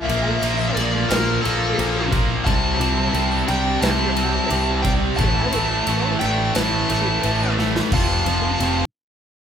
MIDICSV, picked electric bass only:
0, 0, Header, 1, 2, 480
1, 0, Start_track
1, 0, Tempo, 681044
1, 1737, Time_signature, 4, 2, 24, 8
1, 6240, End_track
2, 0, Start_track
2, 0, Title_t, "Picked electric bass"
2, 0, Program_c, 0, 34
2, 64, Note_on_c, 0, 34, 86
2, 258, Note_off_c, 0, 34, 0
2, 298, Note_on_c, 0, 34, 91
2, 494, Note_off_c, 0, 34, 0
2, 537, Note_on_c, 0, 34, 91
2, 733, Note_off_c, 0, 34, 0
2, 776, Note_on_c, 0, 34, 100
2, 972, Note_off_c, 0, 34, 0
2, 1018, Note_on_c, 0, 34, 91
2, 1213, Note_off_c, 0, 34, 0
2, 1259, Note_on_c, 0, 34, 100
2, 1647, Note_off_c, 0, 34, 0
2, 1738, Note_on_c, 0, 36, 96
2, 1932, Note_off_c, 0, 36, 0
2, 1974, Note_on_c, 0, 36, 91
2, 2170, Note_off_c, 0, 36, 0
2, 2210, Note_on_c, 0, 36, 95
2, 2408, Note_off_c, 0, 36, 0
2, 2457, Note_on_c, 0, 36, 89
2, 2651, Note_off_c, 0, 36, 0
2, 2694, Note_on_c, 0, 36, 105
2, 3085, Note_off_c, 0, 36, 0
2, 3179, Note_on_c, 0, 36, 100
2, 3568, Note_off_c, 0, 36, 0
2, 3658, Note_on_c, 0, 33, 101
2, 3853, Note_off_c, 0, 33, 0
2, 3902, Note_on_c, 0, 33, 84
2, 4096, Note_off_c, 0, 33, 0
2, 4139, Note_on_c, 0, 33, 98
2, 4335, Note_off_c, 0, 33, 0
2, 4383, Note_on_c, 0, 33, 89
2, 4577, Note_off_c, 0, 33, 0
2, 4625, Note_on_c, 0, 33, 102
2, 4819, Note_off_c, 0, 33, 0
2, 4862, Note_on_c, 0, 33, 90
2, 5058, Note_off_c, 0, 33, 0
2, 5104, Note_on_c, 0, 33, 98
2, 5494, Note_off_c, 0, 33, 0
2, 5580, Note_on_c, 0, 29, 94
2, 5777, Note_off_c, 0, 29, 0
2, 5822, Note_on_c, 0, 29, 90
2, 6019, Note_off_c, 0, 29, 0
2, 6063, Note_on_c, 0, 29, 94
2, 6240, Note_off_c, 0, 29, 0
2, 6240, End_track
0, 0, End_of_file